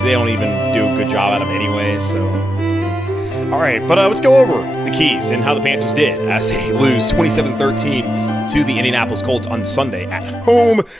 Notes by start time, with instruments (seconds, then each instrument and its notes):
Already playing: cello G2, viola D4, violin D5 D6
0.38 cello C3, viola C4, violin E5 E6
1.10 violin A4 A5
1.34 cello G2, viola D4, violin C5 C6
1.84 viola D4, violin B4 B5
2.09 viola E4
2.33 viola D4
2.57 viola E4
2.82 viola F4
3.06 viola G4
3.31 cello C3, viola G4, violin C5 E5
3.43 viola E4, violin E5
3.54 viola G4, violin C5 F5
3.65 viola E4, violin E5
3.78 cello C3, viola G4, violin C5 G5
3.90 viola E4, violin E5
4.02 viola G4, violin C5
4.14 viola E4, violin E5
4.25 cello C3, viola G4, violin C5 A5
4.38 viola E4, violin E5
4.50 viola G4, violin C5 F5
4.61 viola E4, violin E5
4.73 cello C3, viola G4, violin C5 G5
4.85 viola E4, violin E5
4.97 viola G4, violin C5
5.10 viola E4, violin E5
5.22 cello A2, viola A4, violin C5 F5
5.33 viola F4, violin A4
5.45 viola A4, violin C5
5.57 viola F4, violin A4
5.70 cello A2, viola A4, violin C5 D5
5.81 viola F4, violin A4
5.92 viola A4, violin C5
6.04 viola F4, violin A4
6.16 cello A2, viola A4, violin C5
6.28 viola F4, violin A4
6.39 viola A4, violin C5
6.52 viola F4, violin A4
6.63 cello A2, viola A4, violin C5
6.75 viola F4, violin A4
6.86 viola A4, violin C5 E5
6.98 viola F4, violin A4
7.09 cello A2, viola D4, violin C5 D5
7.22 viola F4, violin D5
7.34 viola D4, violin C5 E5
7.45 viola F4, violin D5
7.57 cello A2, viola D4, violin C5 F5
7.68 viola F4, violin D5
7.80 viola D4, violin C5 E5
7.91 viola F4, violin D5
8.03 cello A2, viola D4, violin C5 F5
8.15 viola F4, violin D5
8.28 viola D4, violin C5 G5
8.40 viola F4, violin D5
8.52 cello A2, viola D4, violin C5 A5
8.63 viola F4, violin D5
8.75 viola D4, violin C5 F5
8.86 viola F4, violin D5
9.00 cello G2, viola B3, violin B4 D5
9.12 viola D4, violin D5
9.24 viola B3, violin B4
9.36 viola D4, violin D5
9.47 cello G2, viola B3, violin B4
9.60 viola D4, violin D5
9.72 viola B3, violin B4
9.84 viola D4, violin D5
9.97 cello G2, viola B3, violin B4
10.09 viola D4, violin D5 E5
10.20 viola B3, violin B4 F5
10.32 viola D4, violin D5 G5
10.44 cello G2, viola B3, violin B4 B5
10.56 viola D4, violin D5 A5
10.68 viola B3, violin B4 G5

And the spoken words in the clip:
They don't even do a good job at them anyway. So, mm. all right, but uh, let's go over the keys and how the Panthers did as they lose 27-13 to the Indianapolis Colts on Sunday at home.